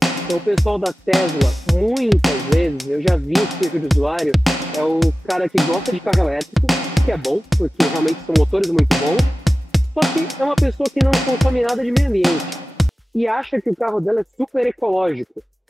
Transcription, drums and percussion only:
0.02 snare, closed hi-hat
0.17 closed hi-hat
0.30 closed hi-hat
0.58 kick, closed hi-hat
0.86 closed hi-hat
1.13 snare, closed hi-hat
1.29 closed hi-hat
1.41 kick, open hi-hat
1.69 kick, closed hi-hat
1.97 closed hi-hat
2.12 kick
2.24 snare, closed hi-hat
2.40 closed hi-hat
2.52 kick, closed hi-hat
2.80 closed hi-hat
3.08 kick, closed hi-hat
3.35 snare, closed hi-hat
3.51 closed hi-hat
3.63 closed hi-hat
3.91 kick, closed hi-hat
4.19 closed hi-hat
4.34 kick
4.46 snare, closed hi-hat
4.62 closed hi-hat
4.74 closed hi-hat
5.02 kick, closed hi-hat
5.30 closed hi-hat
5.58 snare, closed hi-hat
5.74 closed hi-hat
5.86 closed hi-hat
6.13 kick, closed hi-hat
6.41 closed hi-hat
6.56 kick
6.69 snare, closed hi-hat
6.84 closed hi-hat
6.97 kick, closed hi-hat
7.25 closed hi-hat
7.52 kick, closed hi-hat
7.80 snare, closed hi-hat
7.96 closed hi-hat
8.08 closed hi-hat
8.36 kick, closed hi-hat
8.64 closed hi-hat
8.79 kick
8.91 snare, closed hi-hat
9.06 closed hi-hat
9.19 kick, closed hi-hat
9.47 kick, closed hi-hat
9.74 kick, closed hi-hat
10.02 snare, closed hi-hat
10.18 closed hi-hat
10.30 closed hi-hat
10.58 kick, closed hi-hat
10.86 closed hi-hat
11.01 kick
11.13 snare, closed hi-hat
11.29 closed hi-hat
11.41 kick, closed hi-hat
11.69 closed hi-hat
11.97 kick, closed hi-hat
12.24 snare, closed hi-hat
12.40 closed hi-hat
12.52 closed hi-hat
12.80 kick, closed hi-hat

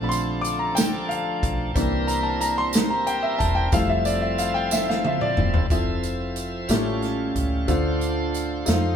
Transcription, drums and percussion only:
0.11 closed hi-hat, tambourine
0.44 closed hi-hat, tambourine
0.77 snare, closed hi-hat, tambourine
1.11 closed hi-hat
1.43 kick, closed hi-hat
1.76 kick, closed hi-hat, tambourine
2.08 closed hi-hat, tambourine
2.41 closed hi-hat, tambourine
2.73 snare, closed hi-hat, tambourine
3.07 closed hi-hat
3.40 kick, closed hi-hat
3.72 kick, closed hi-hat, tambourine
4.05 closed hi-hat, tambourine
4.38 closed hi-hat, tambourine
4.71 snare, tambourine
4.90 snare
5.05 high tom
5.21 mid tom
5.37 mid tom
5.54 floor tom
5.70 kick, closed hi-hat, tambourine
6.03 closed hi-hat, tambourine
6.36 closed hi-hat, tambourine
6.69 snare, closed hi-hat, tambourine
7.02 snare, closed hi-hat
7.36 kick, closed hi-hat
7.68 kick, closed hi-hat, tambourine
8.01 closed hi-hat, tambourine
8.34 closed hi-hat, tambourine
8.66 snare, closed hi-hat, tambourine

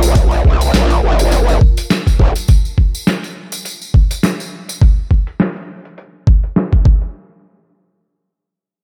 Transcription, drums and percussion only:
0.02 closed hi-hat, tambourine
0.15 kick, closed hi-hat, tambourine
0.31 tambourine
0.45 kick
0.61 closed hi-hat, tambourine
0.74 snare, closed hi-hat, tambourine
0.90 closed hi-hat, tambourine
1.19 closed hi-hat, tambourine
1.32 closed hi-hat, tambourine
1.48 tambourine
1.61 kick
1.77 closed hi-hat, tambourine
1.90 snare, closed hi-hat, tambourine
2.07 kick, closed hi-hat, tambourine
2.19 kick
2.35 closed hi-hat, tambourine
2.48 kick, closed hi-hat, tambourine
2.65 tambourine
2.78 kick
2.95 tambourine
3.07 snare, closed hi-hat, tambourine
3.23 closed hi-hat, tambourine
3.52 closed hi-hat, tambourine
3.65 closed hi-hat, tambourine
3.82 tambourine
3.94 kick
4.11 closed hi-hat, tambourine
4.23 snare, closed hi-hat, tambourine
4.40 closed hi-hat, tambourine
4.69 closed hi-hat, tambourine
4.81 kick, closed hi-hat
5.11 kick
5.27 closed hi-hat
5.40 snare, closed hi-hat
5.56 closed hi-hat
5.85 closed hi-hat
5.98 closed hi-hat
6.27 kick
6.44 closed hi-hat
6.56 snare, closed hi-hat
6.73 kick, closed hi-hat
6.85 kick
7.02 closed hi-hat

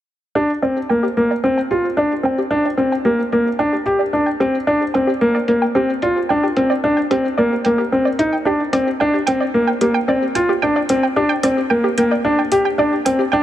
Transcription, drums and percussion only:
0.63 closed hi-hat
1.17 closed hi-hat
1.71 closed hi-hat
2.25 closed hi-hat
2.78 closed hi-hat
3.32 closed hi-hat
3.86 closed hi-hat
4.41 closed hi-hat
4.94 closed hi-hat
5.48 closed hi-hat
6.02 closed hi-hat
6.57 closed hi-hat
7.11 closed hi-hat
7.65 closed hi-hat
8.19 closed hi-hat
8.73 closed hi-hat
9.27 closed hi-hat
9.81 closed hi-hat
10.35 closed hi-hat
10.89 closed hi-hat
11.43 closed hi-hat
11.98 closed hi-hat
12.52 closed hi-hat
13.06 closed hi-hat

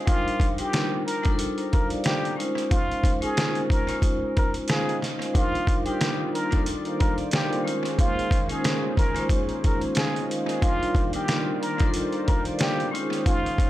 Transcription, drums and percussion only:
0.07 kick, closed hi-hat
0.28 closed hi-hat
0.40 kick, closed hi-hat
0.58 closed hi-hat
0.73 snare, closed hi-hat
1.08 closed hi-hat
1.25 kick, closed hi-hat
1.39 closed hi-hat
1.58 closed hi-hat
1.73 kick, closed hi-hat
1.90 closed hi-hat
2.04 snare, closed hi-hat
2.25 closed hi-hat
2.40 closed hi-hat
2.58 closed hi-hat
2.71 kick, closed hi-hat
2.91 closed hi-hat
3.04 kick, closed hi-hat
3.22 closed hi-hat
3.37 snare, closed hi-hat
3.55 closed hi-hat
3.70 kick, closed hi-hat
3.88 closed hi-hat
4.02 kick, closed hi-hat
4.37 kick, closed hi-hat
4.54 closed hi-hat
4.68 snare, closed hi-hat
4.89 closed hi-hat
5.02 snare, closed hi-hat
5.22 closed hi-hat
5.35 kick, closed hi-hat
5.55 closed hi-hat
5.67 kick, closed hi-hat
5.86 closed hi-hat
6.01 snare, closed hi-hat
6.35 closed hi-hat
6.52 kick, closed hi-hat
6.66 closed hi-hat
6.85 closed hi-hat
7.00 kick, closed hi-hat
7.18 closed hi-hat
7.31 snare, closed hi-hat
7.53 closed hi-hat
7.68 closed hi-hat
7.85 closed hi-hat
7.99 kick, closed hi-hat
8.19 closed hi-hat
8.31 kick, closed hi-hat
8.49 closed hi-hat
8.64 snare, closed hi-hat
8.97 kick, closed hi-hat
9.16 closed hi-hat
9.29 kick, closed hi-hat
9.49 closed hi-hat
9.64 kick, closed hi-hat
9.81 closed hi-hat
9.95 snare, closed hi-hat
10.16 closed hi-hat
10.31 closed hi-hat
10.49 closed hi-hat
10.62 kick, closed hi-hat
10.83 closed hi-hat
10.95 kick, closed hi-hat
11.13 closed hi-hat
11.28 snare, closed hi-hat
11.63 closed hi-hat
11.79 kick, closed hi-hat
11.94 closed hi-hat
12.13 closed hi-hat
12.28 kick, closed hi-hat
12.45 closed hi-hat
12.59 snare, closed hi-hat
12.80 closed hi-hat
12.95 closed hi-hat
13.13 closed hi-hat
13.26 kick, closed hi-hat
13.46 closed hi-hat
13.58 kick, closed hi-hat

